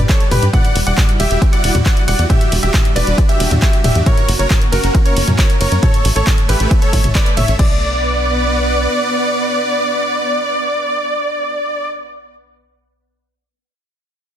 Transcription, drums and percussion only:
0.09 kick, clap, closed hi-hat
0.20 closed hi-hat
0.31 open hi-hat, mid tom
0.43 closed hi-hat
0.53 kick, closed hi-hat, mid tom, ride
0.65 closed hi-hat
0.76 open hi-hat, ride
0.87 closed hi-hat
0.98 kick, clap, closed hi-hat, mid tom, ride
1.09 closed hi-hat
1.20 open hi-hat, ride
1.31 closed hi-hat
1.42 kick, closed hi-hat, ride
1.53 closed hi-hat
1.64 open hi-hat, ride
1.75 closed hi-hat, mid tom
1.86 kick, clap, closed hi-hat, ride
1.97 closed hi-hat
2.08 open hi-hat, ride
2.19 closed hi-hat
2.30 kick, closed hi-hat, mid tom, ride
2.41 closed hi-hat
2.52 open hi-hat, ride
2.63 closed hi-hat
2.74 kick, clap, closed hi-hat, mid tom, ride
2.85 closed hi-hat
2.96 open hi-hat, ride
3.07 closed hi-hat
3.18 kick, closed hi-hat, ride
3.29 closed hi-hat
3.40 open hi-hat, ride
3.51 closed hi-hat, mid tom
3.62 kick, clap, closed hi-hat, ride
3.73 closed hi-hat
3.84 open hi-hat, mid tom, ride
3.95 closed hi-hat
4.06 kick, closed hi-hat, mid tom, ride
4.17 closed hi-hat
4.29 open hi-hat, ride
4.40 closed hi-hat
4.50 kick, clap, closed hi-hat, mid tom, ride
4.62 closed hi-hat
4.73 open hi-hat, ride
4.84 closed hi-hat
4.95 kick, closed hi-hat, ride
5.06 closed hi-hat
5.17 open hi-hat, ride
5.28 closed hi-hat, mid tom
5.39 kick, clap, closed hi-hat, ride
5.50 closed hi-hat
5.61 open hi-hat, ride
5.72 closed hi-hat
5.83 kick, closed hi-hat, mid tom, ride
5.94 closed hi-hat
6.05 open hi-hat, ride
6.16 closed hi-hat
6.27 kick, clap, closed hi-hat, mid tom, ride
6.38 closed hi-hat
6.49 open hi-hat, ride
6.60 closed hi-hat
6.71 kick, closed hi-hat, ride
6.82 closed hi-hat
6.93 kick, open hi-hat, ride
7.04 closed hi-hat, mid tom
7.15 kick, clap, closed hi-hat, ride
7.26 closed hi-hat
7.37 open hi-hat, mid tom, ride
7.48 closed hi-hat
7.59 kick, crash

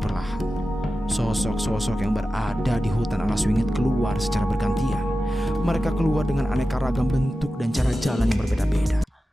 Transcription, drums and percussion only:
0.01 muted conga, low conga
0.40 muted conga
0.56 high conga
0.84 low conga
1.10 muted conga, low conga
1.38 high conga, low conga
1.65 high conga, low conga
2.04 muted conga
2.20 muted conga
2.47 low conga
2.74 low conga
3.29 low conga
3.56 high conga, low conga
4.11 high conga, low conga
4.21 muted conga
4.39 muted conga
4.77 muted conga
4.92 high conga, low conga
5.47 muted conga, low conga
5.74 high conga, low conga
6.01 high conga
6.28 high conga
6.40 muted conga, high conga
6.56 muted conga, low conga
6.95 low conga
7.10 low conga
7.76 kick, open hi-hat, crash, shaker
7.93 open hi-hat, low conga, shaker
8.04 high conga, shaker
8.21 shaker
8.31 finger snap, kick, open hi-hat, shaker
8.47 open hi-hat, shaker
8.58 muted conga, shaker
8.75 high conga, low conga, shaker
8.86 kick, open hi-hat, shaker

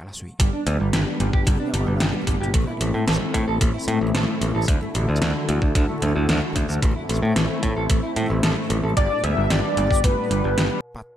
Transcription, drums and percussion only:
0.40 kick, closed hi-hat
0.67 closed hi-hat
0.93 snare, closed hi-hat
1.20 closed hi-hat
1.33 kick
1.47 kick, closed hi-hat
1.74 closed hi-hat
2.00 snare, closed hi-hat
2.27 kick, closed hi-hat
2.54 kick, closed hi-hat
2.81 closed hi-hat
3.08 snare, closed hi-hat
3.34 kick, closed hi-hat
3.61 kick, closed hi-hat
3.88 closed hi-hat
4.15 snare, closed hi-hat
4.41 closed hi-hat
4.68 kick, closed hi-hat
4.95 closed hi-hat
5.22 snare, closed hi-hat
5.49 closed hi-hat
5.62 kick
5.75 kick, closed hi-hat
6.02 closed hi-hat
6.29 snare, closed hi-hat
6.56 kick, closed hi-hat
6.82 kick, closed hi-hat
7.09 closed hi-hat
7.36 snare, closed hi-hat
7.63 kick, closed hi-hat
7.90 kick, closed hi-hat
8.16 closed hi-hat
8.43 snare, closed hi-hat
8.70 closed hi-hat
8.97 kick, closed hi-hat
9.24 closed hi-hat
9.50 snare, closed hi-hat
9.77 closed hi-hat
9.91 kick
10.04 kick, closed hi-hat
10.31 closed hi-hat
10.58 snare, closed hi-hat

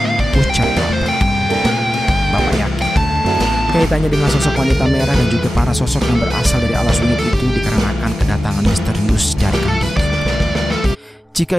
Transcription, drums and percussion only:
0.19 kick, ride
0.33 kick, snare, ride
0.62 snare, ride
0.76 snare, ride
1.06 snare, ride
1.21 kick, ride
1.50 ride
1.65 snare, ride
1.94 ride
2.08 kick, snare, ride
2.38 snare, ride
2.52 snare, ride
2.82 snare, ride
2.96 kick, ride
3.26 snare, ride
3.40 snare, ride
3.69 high tom
3.79 snare
3.83 kick, snare, closed hi-hat
4.13 snare, closed hi-hat
4.27 snare, closed hi-hat
4.56 closed hi-hat
4.70 kick, closed hi-hat
4.99 closed hi-hat
5.14 kick, snare, closed hi-hat
5.43 snare, closed hi-hat
5.57 kick, closed hi-hat
5.86 closed hi-hat
6.01 snare, closed hi-hat
6.30 closed hi-hat
6.45 kick, closed hi-hat
6.74 closed hi-hat
6.89 kick, snare, closed hi-hat
7.18 snare, closed hi-hat
7.33 kick, closed hi-hat
7.63 closed hi-hat
7.77 snare, closed hi-hat
8.07 closed hi-hat
8.21 kick, snare, closed hi-hat
8.51 closed hi-hat
8.65 kick, snare, closed hi-hat
8.95 closed hi-hat
9.09 kick, closed hi-hat
9.38 snare, closed hi-hat
9.53 snare, closed hi-hat
9.82 closed hi-hat
9.97 kick, snare
10.12 snare
10.26 snare
10.40 kick, snare
10.55 snare
10.70 snare
10.84 kick, closed hi-hat

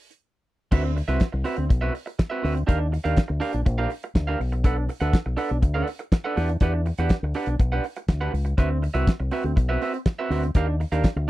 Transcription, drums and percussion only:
0.11 closed hi-hat
0.72 kick, crash
0.98 open hi-hat
1.08 closed hi-hat
1.20 kick, snare, closed hi-hat
1.45 open hi-hat
1.56 closed hi-hat
1.70 kick, closed hi-hat
1.95 open hi-hat
2.07 closed hi-hat
2.19 kick, snare, closed hi-hat
2.45 open hi-hat
2.57 closed hi-hat
2.69 kick, closed hi-hat
2.94 open hi-hat
3.05 closed hi-hat
3.17 kick, snare, closed hi-hat
3.41 open hi-hat
3.53 closed hi-hat
3.66 kick, closed hi-hat
3.90 open hi-hat
4.03 closed hi-hat
4.15 kick, snare, closed hi-hat
4.41 open hi-hat
4.53 closed hi-hat
4.64 kick, closed hi-hat
4.89 open hi-hat
5.01 closed hi-hat
5.13 kick, snare, closed hi-hat
5.37 open hi-hat
5.49 closed hi-hat
5.62 kick, closed hi-hat
5.87 open hi-hat
6.00 closed hi-hat
6.12 kick, snare, closed hi-hat
6.37 open hi-hat
6.49 closed hi-hat
6.60 kick, closed hi-hat
6.86 open hi-hat
6.98 closed hi-hat
7.09 kick, snare, closed hi-hat
7.34 open hi-hat
7.46 closed hi-hat
7.59 kick, closed hi-hat
7.84 open hi-hat
7.96 closed hi-hat
8.08 kick, snare, closed hi-hat
8.34 open hi-hat
8.46 closed hi-hat
8.58 kick, closed hi-hat
8.84 open hi-hat
8.95 closed hi-hat
9.07 kick, snare, closed hi-hat
9.31 open hi-hat
9.43 closed hi-hat
9.57 kick, closed hi-hat
9.82 open hi-hat
9.94 closed hi-hat
10.06 kick, snare, closed hi-hat
10.31 open hi-hat
10.44 closed hi-hat
10.55 kick, closed hi-hat
10.81 open hi-hat
10.92 closed hi-hat
11.04 kick, snare, closed hi-hat

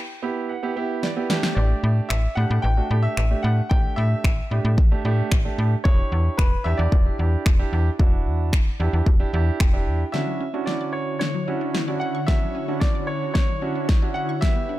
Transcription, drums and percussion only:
1.03 snare
1.30 snare
1.43 snare
2.10 finger snap
3.17 finger snap
3.71 kick
4.24 finger snap, kick
4.78 kick
5.32 finger snap, kick
5.85 kick
6.39 finger snap, kick
6.92 kick
7.46 finger snap, kick
8.00 kick
8.53 finger snap, kick
9.06 kick
9.60 finger snap, kick
10.14 snare
10.67 snare
11.21 snare
11.75 snare
12.28 kick, snare
12.81 kick, snare
13.35 kick, snare
13.89 kick, snare
14.42 kick, snare

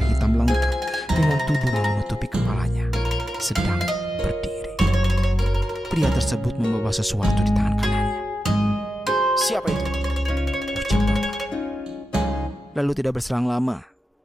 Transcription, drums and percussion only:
0.21 riq
0.50 riq
0.82 riq
1.10 riq
2.06 riq
2.34 riq
3.58 riq
4.20 riq
4.81 riq
6.03 riq
6.64 riq
7.24 riq
8.46 riq
9.06 riq
9.67 riq
10.01 riq
10.90 riq
11.86 riq
12.14 riq

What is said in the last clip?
hitam lengkap dengan tudung yang menutupi kepalanya, sedang berdiri. Pria tersebut membawa sesuatu di tangan kanannya. Siapa itu? Ucap Bapak. Lalu tidak berselang lama,